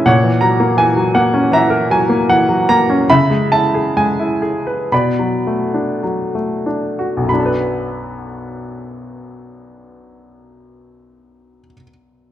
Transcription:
0.06 3.05 A#2 soft
0.06 1.49 C#5 soft
0.06 0.43 F#5 medium
0.23 0.75 E3 soft
0.41 0.94 F#3 soft
0.41 0.79 A#5 medium
0.60 1.13 A#3 soft
0.77 1.50 E3 soft
0.77 1.16 G#5 medium
0.96 1.89 F#3 soft
1.15 2.08 A#3 soft
1.15 1.53 F#5 medium
1.34 2.85 C#4 soft
1.51 2.28 E3 soft
1.51 3.05 E5 soft
1.51 1.92 A#5 medium
1.70 3.04 A#4 soft
1.90 2.47 F#3 soft
1.90 2.31 G#5 medium
2.09 2.68 A#3 soft
2.29 3.06 E3 soft
2.29 2.70 F#5 medium
2.49 3.07 F#3 soft
2.69 3.08 A#3 soft
2.69 3.10 A#5 medium
2.90 3.09 C#4 soft
3.10 4.89 C#3 soft
3.10 4.89 E5 soft
3.10 3.52 B5 medium
3.30 3.95 G#3 soft
3.52 4.18 E4 soft
3.52 3.97 A5 medium
3.74 4.41 G#4 soft
3.97 4.90 G#3 soft
3.97 4.96 G#5 medium
4.20 4.90 E4 soft
4.42 4.90 G#4 soft
4.67 4.91 B4 soft
4.92 7.26 B2 soft
4.92 7.27 D5 soft
4.92 6.00 B5 soft
5.19 6.01 F#3 soft
5.47 6.33 A3 soft
5.74 6.65 D4 soft
6.03 7.26 F#3 soft
6.35 7.27 A3 soft
6.66 7.28 D4 soft
6.99 7.30 F#4 soft
7.17 11.60 B1 soft
7.23 11.65 F#2 soft
7.29 11.71 F#3 soft
7.29 11.72 B5 soft
7.34 11.76 D4 soft
7.39 11.82 A4 soft
7.46 11.88 B4 soft

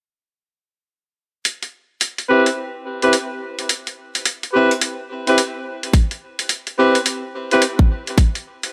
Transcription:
1.45 closed hi-hat medium
1.63 closed hi-hat soft
2.01 closed hi-hat medium
2.18 closed hi-hat soft
2.29 2.47 C4 medium
2.29 2.47 E4 medium
2.29 2.47 G4 medium
2.29 2.47 B4 medium
2.46 closed hi-hat soft
3.02 3.14 C4 medium
3.02 3.14 E4 medium
3.02 3.14 G4 medium
3.02 3.14 B4 medium
3.02 closed hi-hat soft
3.13 closed hi-hat medium
3.59 closed hi-hat soft
3.69 closed hi-hat medium
3.87 closed hi-hat soft
4.15 closed hi-hat soft
4.25 closed hi-hat medium
4.43 closed hi-hat soft
4.53 4.71 C4 medium
4.53 4.71 E4 medium
4.53 4.71 G4 medium
4.53 4.71 B4 medium
4.71 closed hi-hat soft
4.81 closed hi-hat medium
5.27 5.38 C4 medium
5.27 5.38 E4 medium
5.27 5.38 G4 medium
5.27 5.38 B4 medium
5.27 closed hi-hat soft
5.38 closed hi-hat medium
5.83 closed hi-hat soft
5.93 kick loud
5.93 closed hi-hat medium
6.11 closed hi-hat soft
6.39 closed hi-hat soft
6.49 closed hi-hat medium
6.67 closed hi-hat soft
6.78 6.96 C4 medium
6.78 6.96 E4 medium
6.78 6.96 G4 medium
6.78 6.96 B4 medium
6.95 closed hi-hat soft
7.06 closed hi-hat medium
7.51 7.63 C4 medium
7.51 7.63 E4 medium
7.51 7.63 G4 medium
7.51 7.63 B4 medium
7.51 closed hi-hat soft
7.62 closed hi-hat medium
7.79 kick loud
8.07 closed hi-hat soft
8.18 kick loud
8.18 closed hi-hat medium
8.35 closed hi-hat soft
8.63 closed hi-hat soft

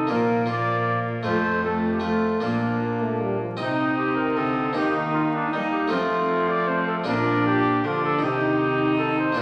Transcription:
0.00 0.12 C3 medium
0.00 0.12 D#4 medium
0.00 0.11 A4 medium
0.07 1.21 A#2 soft
0.07 1.28 A#2 medium
0.07 0.46 F3 medium
0.07 0.45 A#3 soft
0.07 0.48 A#3 medium
0.07 0.46 F4 soft
0.07 0.48 A#4 medium
0.46 1.09 F3 medium
0.46 1.22 A#3 soft
0.46 1.24 A#3 medium
0.46 1.22 F4 soft
0.50 0.98 D5 loud
1.23 2.38 F2 soft
1.23 2.42 F2 medium
1.23 1.63 F3 medium
1.23 1.99 A3 soft
1.23 1.64 A3 medium
1.23 2.00 F4 soft
1.23 1.61 C5 medium
1.64 2.03 F3 soft
1.64 2.01 A3 medium
1.64 1.77 A4 medium
1.93 2.01 G4 medium
2.00 2.41 F3 medium
2.00 2.39 A3 soft
2.00 2.41 A3 medium
2.00 2.40 F4 soft
2.00 2.41 F4 medium
2.40 3.37 A#2 soft
2.40 3.39 A#2 medium
2.40 2.77 F3 soft
2.40 3.56 A#3 soft
2.40 3.39 A#3 medium
2.40 3.38 D4 medium
2.40 3.56 F4 soft
2.82 3.03 A#3 medium
3.02 3.22 A3 medium
3.21 3.40 G3 medium
3.41 3.59 F3 soft
3.57 4.34 C3 medium
3.57 4.71 C4 medium
3.57 4.76 C4 medium
3.57 3.96 D#4 loud
3.57 4.72 D#4 medium
3.57 4.71 D#5 soft
3.61 4.40 C3 medium
3.97 4.15 G4 medium
4.15 4.38 A#4 medium
4.37 4.72 C3 medium
4.37 4.78 D3 medium
4.37 4.77 A4 medium
4.73 5.87 A#3 medium
4.73 5.52 A#3 medium
4.73 5.87 D#4 soft
4.73 5.52 D#4 medium
4.73 4.95 G4 loud
4.77 5.55 D#3 medium
4.77 5.50 D#3 medium
4.96 5.04 D#4 medium
5.13 5.22 F4 medium
5.33 5.50 D4 medium
5.51 5.88 G3 medium
5.51 5.93 G3 medium
5.51 5.92 A#3 medium
5.51 5.70 D#4 loud
5.51 5.94 D#4 medium
5.71 5.91 G4 medium
5.88 7.03 F3 medium
5.88 7.02 A3 medium
5.88 6.66 A3 medium
5.88 7.02 C4 medium
5.88 7.03 F4 soft
5.88 6.50 F4 loud
5.92 7.07 F3 medium
5.92 6.69 C4 medium
6.49 6.69 D5 loud
6.67 7.08 A3 medium
6.67 7.10 C4 medium
6.67 6.86 C5 medium
6.87 6.96 A4 medium
7.04 7.80 A#2 medium
7.04 7.66 F3 medium
7.04 8.17 A#3 medium
7.04 8.17 D4 medium
7.04 8.18 F4 medium
7.04 7.45 A#4 loud
7.08 7.86 A#2 medium
7.08 7.84 D4 medium
7.46 7.88 G4 loud
7.83 8.19 D3 medium
7.83 8.25 D3 medium
7.83 8.22 F3 medium
7.83 8.24 D4 medium
7.83 8.03 F4 loud
8.03 8.22 A4 loud
8.19 9.34 C3 medium
8.19 9.38 D#3 medium
8.19 9.32 D#4 medium
8.23 9.37 C3 medium
8.23 9.38 D#4 medium
8.23 8.97 G4 loud
8.97 9.17 A4 loud
9.19 9.41 C5 loud
9.32 9.41 A#2 medium
9.32 9.41 A#3 medium
9.32 9.41 D4 medium
9.32 9.41 F4 soft
9.37 9.41 A#2 medium
9.37 9.41 F3 medium
9.37 9.41 A#3 medium

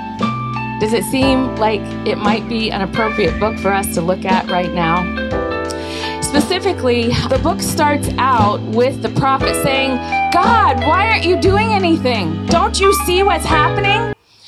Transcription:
0.00 0.16 G1 medium
0.00 1.18 A3 medium
0.00 1.18 C4 medium
0.00 1.18 E4 medium
0.00 1.18 G4 soft
0.00 1.18 G4 medium
0.00 1.18 D5 medium
0.00 0.20 A5 medium
0.00 1.18 B5 medium
0.18 1.18 B1 medium
0.18 snare medium
0.18 ride medium
0.23 0.54 D6 medium
0.53 2.56 A5 medium
0.53 ride medium
0.88 ride medium
1.21 2.21 A1 medium
1.21 5.28 A3 medium
1.21 5.27 C4 medium
1.21 5.27 E4 soft
1.21 5.28 E4 medium
1.21 5.27 G4 soft
1.21 5.28 G4 medium
1.21 5.28 D5 medium
1.21 5.28 B5 soft
1.21 kick medium
1.21 ride medium
1.56 ride medium
1.91 ride medium
2.24 3.24 C2 medium
2.24 snare loud
2.24 ride medium
2.60 ride medium
2.94 3.98 D5 medium
2.94 ride medium
3.27 4.26 E2 medium
3.27 kick medium
3.27 ride medium
3.62 ride medium
3.95 4.44 C5 medium
3.95 ride medium
4.29 5.28 D2 medium
4.29 snare loud
4.29 ride medium
4.49 4.81 C5 medium
4.63 ride soft
4.83 5.15 D5 medium
4.96 ride medium
5.17 5.49 C5 medium
5.31 6.30 E2 medium
5.31 9.37 C4 medium
5.31 9.37 E4 soft
5.31 9.37 E4 medium
5.31 9.37 G4 medium
5.31 9.37 G4 soft
5.31 9.37 B4 medium
5.31 9.37 B4 soft
5.31 9.37 D5 medium
5.31 kick medium
5.31 ride medium
5.51 5.99 A4 medium
5.65 ride medium
6.00 8.02 A4 medium
6.00 ride medium
6.34 7.33 F#2 medium
6.34 snare loud
6.34 ride medium
6.68 ride soft
7.02 ride medium
7.35 8.35 G2 medium
7.35 kick loud
7.35 ride medium
7.69 ride medium
8.04 kick medium
8.04 ride medium
8.37 9.38 A2 medium
8.37 snare medium
8.37 ride medium
8.73 ride soft
9.06 ride medium
9.39 10.40 E2 medium
9.39 13.46 B3 medium
9.39 13.46 D4 medium
9.39 14.13 D4 medium
9.39 13.46 E4 medium
9.39 13.46 G#4 medium
9.39 13.46 G#4 soft
9.39 14.13 G#4 medium
9.39 13.46 B4 soft
9.39 13.46 D5 medium
9.39 kick medium
9.39 ride medium
9.44 9.75 E5 loud
9.75 10.09 G#5 medium
9.75 ride soft
10.08 ride soft
10.12 10.77 G5 medium
10.42 11.42 F2 medium
10.42 snare loud
10.42 ride medium
10.77 ride soft
10.82 12.12 E5 loud
11.11 ride medium
11.45 12.45 G2 medium
11.45 kick loud
11.45 ride medium
11.79 ride medium
12.14 ride medium
12.47 13.47 D2 medium
12.47 snare medium
12.47 ride medium
12.82 12.99 D6 medium
12.82 ride medium
13.00 13.17 G#5 medium
13.16 13.34 G5 medium
13.16 ride medium
13.34 13.50 E5 medium
13.49 14.13 B1 medium
13.49 14.13 B3 medium
13.49 14.13 D4 medium
13.49 14.13 G#4 soft
13.49 14.13 B4 soft
13.49 14.13 D5 medium
13.49 13.68 D5 medium
13.49 14.13 G5 soft
13.49 kick loud
13.49 ride medium
13.68 13.84 G#4 medium
13.84 14.13 G#4 medium
13.84 ride medium

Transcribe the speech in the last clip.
Does it seem like it might be an appropriate book for us to look at right now? Specifically, the book starts out with the prophet saying, God, why aren't you doing anything? Don't you see what's happening?